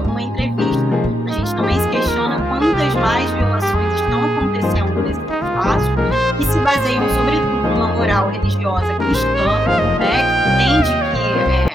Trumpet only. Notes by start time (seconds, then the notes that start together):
1.29 D#4
1.43 F4
1.63 G4
1.77 G#4
1.94 C5
2.08 A#4
2.27 C#4
2.39 F4
2.61 G#4
2.74 G4
2.95 F4
3.08 D#4
3.62 G4
3.75 G#4
5.30 D#4
5.42 F4
5.63 G4
5.77 G#4
5.97 A#4
6.12 C5
6.33 D#4
6.47 G#4
6.66 C#5
6.79 C5
7.01 G#4
8.82 G#4
9.00 A#4
9.15 C5
9.35 C#5
9.47 D#5
9.67 F5
9.79 D#5
9.99 F5
10.13 G5
10.68 F5
10.83 D#5
11.02 C#5
11.16 C5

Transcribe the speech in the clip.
uma entrevista. A gente também se questiona quantas mais violações estão acontecendo nesses espaços, que se baseiam, sobretudo, numa moral religiosa cristã, né, que entende que é,